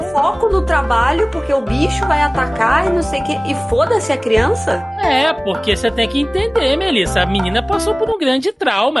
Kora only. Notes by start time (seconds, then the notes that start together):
Already playing: F3 F4 G4 A4 C5
0.17 C4
0.34 F4
0.67 F4
0.84 G4
1.17 A4
1.34 D5
1.67 C3 C4
1.84 C4
2.01 G4
2.34 E3 G4
2.52 D4
2.85 G3
3.03 C4
3.36 C4
3.53 D4
3.86 E4
4.03 A4
4.36 F3 F4
4.53 F4
4.71 C5
5.03 A4
5.21 G4
5.55 C4
5.71 F4
6.05 F4
6.23 G4
6.56 A4
6.72 D5
7.06 C3 C4
7.24 C4
7.39 G4
7.73 E4
7.90 D4